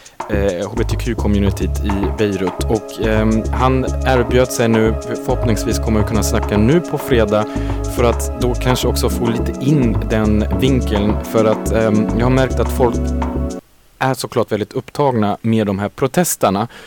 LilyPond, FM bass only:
\new Staff \with { instrumentName = "FM bass" } { \clef bass \time 4/4 \key cis \minor \tempo 4 = 106 r8 cis,16 r8 gis,,8 r16 cis,8 r16 cis,8 r16 cis,16 r16 | r8 cis,16 r8 gis,,8 r16 cis,8 r16 cis,8 r16 cis,16 r16 | r8 cis,16 r8 gis,,8 r16 cis,8 r16 cis,8 r16 cis,16 r16 | r8 cis,16 r8 gis,,8 r16 cis,8 r16 gis,,8 r16 cis,8 |
r8 cis,16 r8 gis,,8 r16 cis,8 r16 cis,8 r16 cis,16 r16 | r8 cis,16 r8 gis,,8 r16 cis,8 r16 cis,8 r16 cis,16 r16 | }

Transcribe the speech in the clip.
eh, hbtq-communityt i Beirut och eh, han erbjöd sig nu, förhoppningsvis kommer vi kunna snacka nu på fredag för att då kanske också få lite in den vinkeln för att eh, jag har märkt att folk är såklart väldigt upptagna med de här protesterna.